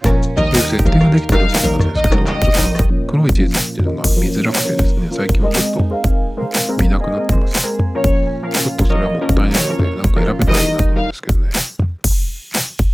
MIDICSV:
0, 0, Header, 1, 6, 480
1, 0, Start_track
1, 0, Tempo, 631579
1, 285, Time_signature, 4, 2, 24, 8
1, 8442, End_track
2, 0, Start_track
2, 0, Title_t, "Violin section"
2, 0, Program_c, 0, 48
2, 284, Note_on_c, 0, 75, 107
2, 392, Note_off_c, 0, 75, 0
2, 652, Note_on_c, 0, 77, 88
2, 747, Note_off_c, 0, 77, 0
2, 1005, Note_on_c, 0, 77, 85
2, 1113, Note_off_c, 0, 77, 0
2, 1485, Note_on_c, 0, 75, 83
2, 1593, Note_off_c, 0, 75, 0
2, 1725, Note_on_c, 0, 75, 87
2, 2070, Note_off_c, 0, 75, 0
2, 2205, Note_on_c, 0, 73, 107
2, 2312, Note_off_c, 0, 73, 0
2, 2573, Note_on_c, 0, 77, 74
2, 2668, Note_off_c, 0, 77, 0
2, 2925, Note_on_c, 0, 75, 76
2, 3033, Note_off_c, 0, 75, 0
2, 3406, Note_on_c, 0, 73, 87
2, 3513, Note_off_c, 0, 73, 0
2, 4125, Note_on_c, 0, 75, 103
2, 4232, Note_off_c, 0, 75, 0
2, 4493, Note_on_c, 0, 77, 76
2, 4588, Note_off_c, 0, 77, 0
2, 4845, Note_on_c, 0, 77, 76
2, 4953, Note_off_c, 0, 77, 0
2, 5326, Note_on_c, 0, 75, 78
2, 5433, Note_off_c, 0, 75, 0
2, 6046, Note_on_c, 0, 73, 104
2, 6153, Note_off_c, 0, 73, 0
2, 6413, Note_on_c, 0, 77, 75
2, 6508, Note_off_c, 0, 77, 0
2, 6765, Note_on_c, 0, 75, 75
2, 6873, Note_off_c, 0, 75, 0
2, 7246, Note_on_c, 0, 73, 78
2, 7353, Note_off_c, 0, 73, 0
2, 7964, Note_on_c, 0, 75, 101
2, 8072, Note_off_c, 0, 75, 0
2, 8333, Note_on_c, 0, 77, 78
2, 8428, Note_off_c, 0, 77, 0
2, 8442, End_track
3, 0, Start_track
3, 0, Title_t, "Clean electric guitar"
3, 0, Program_c, 1, 27
3, 0, Note_on_c, 1, 46, 84
3, 0, Note_on_c, 1, 65, 65
3, 0, Note_on_c, 1, 73, 74
3, 44, Note_on_c, 1, 61, 67
3, 284, Note_off_c, 1, 46, 0
3, 284, Note_off_c, 1, 73, 0
3, 284, Note_on_c, 1, 51, 84
3, 288, Note_on_c, 1, 70, 70
3, 335, Note_off_c, 1, 61, 0
3, 335, Note_off_c, 1, 65, 0
3, 523, Note_on_c, 1, 67, 65
3, 762, Note_off_c, 1, 70, 0
3, 765, Note_on_c, 1, 70, 73
3, 1004, Note_on_c, 1, 63, 63
3, 1241, Note_off_c, 1, 70, 0
3, 1244, Note_on_c, 1, 70, 71
3, 1475, Note_off_c, 1, 63, 0
3, 1484, Note_on_c, 1, 63, 64
3, 1715, Note_off_c, 1, 67, 0
3, 1724, Note_on_c, 1, 67, 65
3, 1956, Note_off_c, 1, 63, 0
3, 1965, Note_on_c, 1, 63, 66
3, 2204, Note_off_c, 1, 51, 0
3, 2205, Note_on_c, 1, 46, 76
3, 2255, Note_off_c, 1, 67, 0
3, 2256, Note_off_c, 1, 63, 0
3, 2444, Note_on_c, 1, 61, 60
3, 2684, Note_on_c, 1, 65, 57
3, 2921, Note_off_c, 1, 70, 0
3, 2924, Note_on_c, 1, 70, 63
3, 3164, Note_on_c, 1, 58, 68
3, 3401, Note_off_c, 1, 65, 0
3, 3404, Note_on_c, 1, 63, 57
3, 3532, Note_off_c, 1, 63, 0
3, 3532, Note_on_c, 1, 65, 49
3, 3641, Note_off_c, 1, 70, 0
3, 3644, Note_on_c, 1, 70, 67
3, 3874, Note_off_c, 1, 65, 0
3, 3884, Note_on_c, 1, 65, 59
3, 4124, Note_on_c, 1, 56, 76
3, 4125, Note_off_c, 1, 46, 0
3, 4175, Note_off_c, 1, 61, 0
3, 4175, Note_off_c, 1, 65, 0
3, 4364, Note_on_c, 1, 63, 58
3, 4604, Note_on_c, 1, 68, 59
3, 4627, Note_off_c, 1, 58, 0
3, 4627, Note_off_c, 1, 70, 0
3, 4844, Note_on_c, 1, 72, 64
3, 5084, Note_on_c, 1, 58, 70
3, 5316, Note_off_c, 1, 68, 0
3, 5325, Note_on_c, 1, 68, 60
3, 5556, Note_off_c, 1, 72, 0
3, 5565, Note_on_c, 1, 72, 68
3, 5796, Note_off_c, 1, 68, 0
3, 5805, Note_on_c, 1, 68, 61
3, 6044, Note_off_c, 1, 56, 0
3, 6044, Note_on_c, 1, 46, 79
3, 6095, Note_off_c, 1, 63, 0
3, 6096, Note_off_c, 1, 68, 0
3, 6096, Note_off_c, 1, 72, 0
3, 6283, Note_on_c, 1, 61, 56
3, 6523, Note_on_c, 1, 65, 60
3, 6764, Note_on_c, 1, 73, 65
3, 7001, Note_off_c, 1, 58, 0
3, 7004, Note_on_c, 1, 58, 69
3, 7241, Note_off_c, 1, 65, 0
3, 7244, Note_on_c, 1, 63, 56
3, 7372, Note_off_c, 1, 63, 0
3, 7372, Note_on_c, 1, 65, 48
3, 7475, Note_off_c, 1, 73, 0
3, 7484, Note_on_c, 1, 73, 68
3, 7716, Note_off_c, 1, 65, 0
3, 7725, Note_on_c, 1, 65, 61
3, 7965, Note_off_c, 1, 46, 0
3, 7965, Note_on_c, 1, 51, 79
3, 8015, Note_off_c, 1, 61, 0
3, 8015, Note_off_c, 1, 73, 0
3, 8016, Note_off_c, 1, 65, 0
3, 8205, Note_on_c, 1, 63, 58
3, 8442, Note_off_c, 1, 51, 0
3, 8442, Note_off_c, 1, 58, 0
3, 8442, Note_off_c, 1, 63, 0
3, 8442, End_track
4, 0, Start_track
4, 0, Title_t, "Synth pluck"
4, 0, Program_c, 2, 84
4, 40, Note_on_c, 2, 53, 79
4, 42, Note_on_c, 2, 61, 73
4, 45, Note_on_c, 2, 70, 90
4, 152, Note_off_c, 2, 53, 0
4, 153, Note_off_c, 2, 61, 0
4, 154, Note_off_c, 2, 70, 0
4, 282, Note_on_c, 2, 55, 95
4, 283, Note_on_c, 2, 63, 88
4, 286, Note_on_c, 2, 70, 100
4, 620, Note_off_c, 2, 55, 0
4, 621, Note_off_c, 2, 63, 0
4, 622, Note_off_c, 2, 70, 0
4, 649, Note_on_c, 2, 55, 76
4, 651, Note_on_c, 2, 63, 73
4, 653, Note_on_c, 2, 70, 87
4, 976, Note_off_c, 2, 55, 0
4, 977, Note_off_c, 2, 63, 0
4, 978, Note_off_c, 2, 70, 0
4, 1002, Note_on_c, 2, 55, 83
4, 1005, Note_on_c, 2, 63, 73
4, 1007, Note_on_c, 2, 70, 91
4, 1225, Note_off_c, 2, 55, 0
4, 1227, Note_off_c, 2, 63, 0
4, 1228, Note_off_c, 2, 70, 0
4, 1242, Note_on_c, 2, 55, 102
4, 1244, Note_on_c, 2, 63, 94
4, 1247, Note_on_c, 2, 70, 111
4, 1353, Note_off_c, 2, 55, 0
4, 1354, Note_off_c, 2, 63, 0
4, 1355, Note_off_c, 2, 70, 0
4, 1608, Note_on_c, 2, 55, 75
4, 1611, Note_on_c, 2, 63, 72
4, 1613, Note_on_c, 2, 70, 90
4, 1707, Note_off_c, 2, 55, 0
4, 1708, Note_off_c, 2, 63, 0
4, 1709, Note_off_c, 2, 70, 0
4, 1962, Note_on_c, 2, 55, 77
4, 1964, Note_on_c, 2, 63, 76
4, 1966, Note_on_c, 2, 70, 86
4, 2072, Note_off_c, 2, 55, 0
4, 2074, Note_off_c, 2, 63, 0
4, 2075, Note_off_c, 2, 70, 0
4, 2202, Note_on_c, 2, 53, 90
4, 2204, Note_on_c, 2, 61, 81
4, 2206, Note_on_c, 2, 70, 103
4, 2540, Note_off_c, 2, 53, 0
4, 2541, Note_off_c, 2, 61, 0
4, 2542, Note_off_c, 2, 70, 0
4, 2570, Note_on_c, 2, 53, 77
4, 2573, Note_on_c, 2, 61, 69
4, 2575, Note_on_c, 2, 70, 82
4, 2897, Note_off_c, 2, 53, 0
4, 2898, Note_off_c, 2, 61, 0
4, 2899, Note_off_c, 2, 70, 0
4, 2923, Note_on_c, 2, 53, 74
4, 2925, Note_on_c, 2, 61, 71
4, 2928, Note_on_c, 2, 70, 84
4, 3146, Note_off_c, 2, 53, 0
4, 3147, Note_off_c, 2, 61, 0
4, 3148, Note_off_c, 2, 70, 0
4, 3163, Note_on_c, 2, 53, 99
4, 3166, Note_on_c, 2, 61, 88
4, 3167, Note_on_c, 2, 70, 105
4, 3501, Note_off_c, 2, 53, 0
4, 3502, Note_off_c, 2, 61, 0
4, 3503, Note_off_c, 2, 70, 0
4, 3529, Note_on_c, 2, 53, 76
4, 3532, Note_on_c, 2, 61, 70
4, 3534, Note_on_c, 2, 70, 86
4, 3627, Note_off_c, 2, 53, 0
4, 3629, Note_off_c, 2, 61, 0
4, 3630, Note_off_c, 2, 70, 0
4, 3882, Note_on_c, 2, 53, 76
4, 3884, Note_on_c, 2, 61, 70
4, 3887, Note_on_c, 2, 70, 84
4, 3993, Note_off_c, 2, 53, 0
4, 3994, Note_off_c, 2, 61, 0
4, 3995, Note_off_c, 2, 70, 0
4, 4120, Note_on_c, 2, 56, 88
4, 4123, Note_on_c, 2, 60, 79
4, 4125, Note_on_c, 2, 70, 98
4, 4459, Note_off_c, 2, 56, 0
4, 4460, Note_off_c, 2, 60, 0
4, 4462, Note_off_c, 2, 70, 0
4, 4488, Note_on_c, 2, 56, 77
4, 4491, Note_on_c, 2, 60, 69
4, 4493, Note_on_c, 2, 70, 80
4, 4816, Note_off_c, 2, 56, 0
4, 4817, Note_off_c, 2, 60, 0
4, 4818, Note_off_c, 2, 70, 0
4, 4841, Note_on_c, 2, 56, 77
4, 4843, Note_on_c, 2, 60, 70
4, 4846, Note_on_c, 2, 70, 86
4, 5065, Note_off_c, 2, 56, 0
4, 5066, Note_off_c, 2, 60, 0
4, 5067, Note_off_c, 2, 70, 0
4, 5081, Note_on_c, 2, 56, 99
4, 5084, Note_on_c, 2, 60, 88
4, 5086, Note_on_c, 2, 70, 101
4, 5192, Note_off_c, 2, 56, 0
4, 5193, Note_off_c, 2, 60, 0
4, 5194, Note_off_c, 2, 70, 0
4, 5448, Note_on_c, 2, 56, 74
4, 5450, Note_on_c, 2, 60, 67
4, 5453, Note_on_c, 2, 70, 82
4, 5547, Note_off_c, 2, 56, 0
4, 5548, Note_off_c, 2, 60, 0
4, 5549, Note_off_c, 2, 70, 0
4, 5801, Note_on_c, 2, 56, 77
4, 5804, Note_on_c, 2, 60, 69
4, 5806, Note_on_c, 2, 70, 85
4, 5912, Note_off_c, 2, 56, 0
4, 5913, Note_off_c, 2, 60, 0
4, 5914, Note_off_c, 2, 70, 0
4, 6042, Note_on_c, 2, 53, 87
4, 6044, Note_on_c, 2, 61, 84
4, 6046, Note_on_c, 2, 70, 96
4, 6380, Note_off_c, 2, 53, 0
4, 6381, Note_off_c, 2, 61, 0
4, 6382, Note_off_c, 2, 70, 0
4, 6408, Note_on_c, 2, 53, 74
4, 6411, Note_on_c, 2, 61, 68
4, 6413, Note_on_c, 2, 70, 80
4, 6736, Note_off_c, 2, 53, 0
4, 6737, Note_off_c, 2, 61, 0
4, 6738, Note_off_c, 2, 70, 0
4, 6763, Note_on_c, 2, 53, 77
4, 6765, Note_on_c, 2, 61, 71
4, 6767, Note_on_c, 2, 70, 88
4, 6986, Note_off_c, 2, 53, 0
4, 6987, Note_off_c, 2, 61, 0
4, 6988, Note_off_c, 2, 70, 0
4, 7002, Note_on_c, 2, 53, 93
4, 7005, Note_on_c, 2, 61, 91
4, 7007, Note_on_c, 2, 70, 109
4, 7340, Note_off_c, 2, 53, 0
4, 7342, Note_off_c, 2, 61, 0
4, 7343, Note_off_c, 2, 70, 0
4, 7370, Note_on_c, 2, 53, 76
4, 7372, Note_on_c, 2, 61, 67
4, 7374, Note_on_c, 2, 70, 85
4, 7468, Note_off_c, 2, 53, 0
4, 7469, Note_off_c, 2, 61, 0
4, 7470, Note_off_c, 2, 70, 0
4, 7723, Note_on_c, 2, 53, 77
4, 7725, Note_on_c, 2, 61, 74
4, 7728, Note_on_c, 2, 70, 84
4, 7833, Note_off_c, 2, 53, 0
4, 7834, Note_off_c, 2, 61, 0
4, 7836, Note_off_c, 2, 70, 0
4, 7962, Note_on_c, 2, 55, 87
4, 7965, Note_on_c, 2, 63, 82
4, 7967, Note_on_c, 2, 70, 99
4, 8300, Note_off_c, 2, 55, 0
4, 8301, Note_off_c, 2, 63, 0
4, 8303, Note_off_c, 2, 70, 0
4, 8330, Note_on_c, 2, 55, 75
4, 8333, Note_on_c, 2, 63, 72
4, 8335, Note_on_c, 2, 70, 83
4, 8442, Note_off_c, 2, 55, 0
4, 8442, Note_off_c, 2, 63, 0
4, 8442, Note_off_c, 2, 70, 0
4, 8442, End_track
5, 0, Start_track
5, 0, Title_t, "Cello"
5, 0, Program_c, 3, 42
5, 44, Note_on_c, 3, 46, 90
5, 141, Note_off_c, 3, 46, 0
5, 285, Note_on_c, 3, 39, 118
5, 563, Note_off_c, 3, 39, 0
5, 651, Note_on_c, 3, 39, 102
5, 918, Note_off_c, 3, 39, 0
5, 1244, Note_on_c, 3, 39, 115
5, 1522, Note_off_c, 3, 39, 0
5, 1611, Note_on_c, 3, 37, 97
5, 1697, Note_off_c, 3, 37, 0
5, 1964, Note_on_c, 3, 41, 85
5, 2145, Note_off_c, 3, 41, 0
5, 8442, End_track
6, 0, Start_track
6, 0, Title_t, "Drums"
6, 43, Note_on_c, 9, 37, 99
6, 43, Note_on_c, 9, 82, 50
6, 46, Note_off_c, 9, 82, 0
6, 46, Note_on_c, 9, 42, 85
6, 46, Note_on_c, 9, 82, 62
6, 119, Note_off_c, 9, 37, 0
6, 122, Note_off_c, 9, 42, 0
6, 122, Note_off_c, 9, 82, 0
6, 172, Note_on_c, 9, 82, 65
6, 173, Note_off_c, 9, 82, 0
6, 173, Note_on_c, 9, 82, 77
6, 249, Note_off_c, 9, 82, 0
6, 284, Note_on_c, 9, 82, 78
6, 285, Note_off_c, 9, 82, 0
6, 285, Note_on_c, 9, 36, 127
6, 285, Note_on_c, 9, 82, 84
6, 361, Note_off_c, 9, 36, 0
6, 361, Note_off_c, 9, 82, 0
6, 411, Note_on_c, 9, 82, 52
6, 412, Note_off_c, 9, 82, 0
6, 412, Note_on_c, 9, 82, 54
6, 488, Note_off_c, 9, 82, 0
6, 524, Note_on_c, 9, 82, 60
6, 526, Note_off_c, 9, 82, 0
6, 526, Note_on_c, 9, 42, 83
6, 526, Note_on_c, 9, 82, 57
6, 602, Note_off_c, 9, 42, 0
6, 602, Note_off_c, 9, 82, 0
6, 651, Note_on_c, 9, 36, 98
6, 652, Note_on_c, 9, 82, 67
6, 727, Note_off_c, 9, 36, 0
6, 728, Note_off_c, 9, 82, 0
6, 765, Note_on_c, 9, 37, 100
6, 765, Note_on_c, 9, 82, 82
6, 841, Note_off_c, 9, 37, 0
6, 841, Note_off_c, 9, 82, 0
6, 892, Note_on_c, 9, 82, 62
6, 968, Note_off_c, 9, 82, 0
6, 1004, Note_on_c, 9, 37, 107
6, 1004, Note_on_c, 9, 42, 78
6, 1004, Note_on_c, 9, 82, 57
6, 1006, Note_off_c, 9, 82, 0
6, 1006, Note_on_c, 9, 82, 51
6, 1080, Note_off_c, 9, 37, 0
6, 1080, Note_off_c, 9, 42, 0
6, 1082, Note_off_c, 9, 82, 0
6, 1131, Note_on_c, 9, 82, 77
6, 1133, Note_off_c, 9, 82, 0
6, 1133, Note_on_c, 9, 82, 74
6, 1209, Note_off_c, 9, 82, 0
6, 1243, Note_on_c, 9, 82, 63
6, 1244, Note_off_c, 9, 82, 0
6, 1244, Note_on_c, 9, 36, 104
6, 1244, Note_on_c, 9, 82, 81
6, 1320, Note_off_c, 9, 36, 0
6, 1320, Note_off_c, 9, 82, 0
6, 1369, Note_on_c, 9, 82, 58
6, 1372, Note_on_c, 9, 37, 92
6, 1375, Note_off_c, 9, 82, 0
6, 1375, Note_on_c, 9, 82, 55
6, 1448, Note_off_c, 9, 37, 0
6, 1451, Note_off_c, 9, 82, 0
6, 1484, Note_on_c, 9, 36, 105
6, 1486, Note_on_c, 9, 42, 71
6, 1486, Note_on_c, 9, 82, 51
6, 1560, Note_off_c, 9, 36, 0
6, 1562, Note_off_c, 9, 42, 0
6, 1562, Note_off_c, 9, 82, 0
6, 1609, Note_on_c, 9, 65, 91
6, 1609, Note_on_c, 9, 82, 91
6, 1610, Note_off_c, 9, 82, 0
6, 1610, Note_on_c, 9, 82, 84
6, 1611, Note_on_c, 9, 37, 104
6, 1685, Note_off_c, 9, 65, 0
6, 1686, Note_off_c, 9, 82, 0
6, 1687, Note_off_c, 9, 37, 0
6, 1722, Note_on_c, 9, 82, 80
6, 1723, Note_off_c, 9, 82, 0
6, 1723, Note_on_c, 9, 82, 74
6, 1724, Note_on_c, 9, 39, 90
6, 1799, Note_off_c, 9, 82, 0
6, 1800, Note_off_c, 9, 39, 0
6, 1851, Note_on_c, 9, 82, 53
6, 1855, Note_off_c, 9, 82, 0
6, 1855, Note_on_c, 9, 82, 56
6, 1931, Note_off_c, 9, 82, 0
6, 1962, Note_on_c, 9, 65, 73
6, 1962, Note_on_c, 9, 82, 50
6, 1964, Note_off_c, 9, 82, 0
6, 1964, Note_on_c, 9, 36, 89
6, 1964, Note_on_c, 9, 42, 81
6, 1964, Note_on_c, 9, 82, 61
6, 2038, Note_off_c, 9, 65, 0
6, 2040, Note_off_c, 9, 36, 0
6, 2040, Note_off_c, 9, 42, 0
6, 2040, Note_off_c, 9, 82, 0
6, 2090, Note_on_c, 9, 37, 87
6, 2090, Note_on_c, 9, 82, 64
6, 2094, Note_off_c, 9, 82, 0
6, 2094, Note_on_c, 9, 82, 75
6, 2166, Note_off_c, 9, 37, 0
6, 2170, Note_off_c, 9, 82, 0
6, 8442, End_track
0, 0, End_of_file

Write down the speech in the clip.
そういう設定ができたらよかったんですけどちょっと真っ黒い地図っていうのが見づらくてですね最近もちょっと見なくなってます。ちょっとそれはもったいないのでなんか選べたらいいなと思うんですけどね。